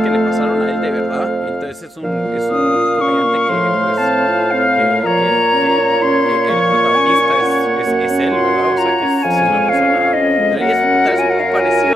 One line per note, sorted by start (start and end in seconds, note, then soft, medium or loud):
0.00 1.64 F2 medium
0.00 1.52 A3 medium
0.00 1.47 A4 medium
0.00 1.69 C5 medium
0.00 1.65 F5 medium
2.03 3.51 A#2 medium
2.03 2.28 F3 medium
2.03 5.08 F5 medium
2.27 2.53 A#3 medium
2.50 2.77 C#4 medium
2.50 3.03 D#6 medium
2.76 3.02 F4 medium
3.01 3.26 C#4 medium
3.01 3.51 C#6 medium
3.25 3.49 A#3 medium
3.49 5.06 A2 medium
3.49 3.77 F3 medium
3.49 5.01 C5 medium
3.49 3.99 C6 medium
3.75 4.01 A3 medium
3.98 4.28 C4 medium
3.98 4.52 A5 medium
4.27 4.55 F4 medium
4.51 4.81 C4 medium
4.51 5.03 F5 medium
4.80 5.04 A3 medium
5.03 7.86 A#2 medium
5.03 5.31 F3 medium
5.03 10.34 C#5 medium
5.03 6.51 C#5 medium
5.03 6.04 A#5 loud
5.30 5.56 A#3 medium
5.55 5.80 C#4 medium
5.79 6.06 F4 medium
6.02 6.30 C#4 medium
6.02 6.50 C6 medium
6.28 6.52 A#3 medium
6.49 6.75 F3 medium
6.49 6.97 F5 medium
6.49 7.86 C#6 loud
6.74 6.99 A#3 medium
6.95 7.21 C#4 medium
6.95 7.42 G#5 medium
7.19 7.45 F4 medium
7.41 7.68 C#4 medium
7.41 9.24 F#5 medium
7.66 7.87 A#3 medium
7.87 8.95 F#2 medium
7.87 8.12 A#3 medium
8.11 8.35 C#4 medium
8.31 8.57 F4 medium
8.31 8.79 C6 medium
8.55 8.81 F#4 medium
8.78 9.04 F4 medium
8.78 9.24 A#5 medium
9.03 9.25 C#4 medium
9.23 10.56 F2 medium
9.23 9.50 F3 medium
9.23 10.31 F5 medium
9.23 9.71 G#5 medium
9.49 9.73 G#3 medium
9.69 9.97 C#4 medium
9.69 10.15 F5 medium
9.95 10.17 F4 medium
10.13 10.40 C#4 medium
10.13 10.59 D#5 medium
10.39 10.59 G#3 medium
10.59 11.93 F#2 medium
10.59 10.86 A#3 medium
10.59 11.93 A#4 medium
10.59 11.93 C#5 medium
10.59 11.20 F#5 loud
10.84 11.10 C#4 medium
11.08 11.36 F4 medium
11.19 11.31 G#5 medium
11.30 11.41 F#5 medium
11.34 11.61 F#4 medium
11.39 11.51 F5 medium
11.49 11.61 F#5 medium
11.59 11.87 F4 medium
11.59 11.93 G#5 medium
11.85 11.93 C#4 medium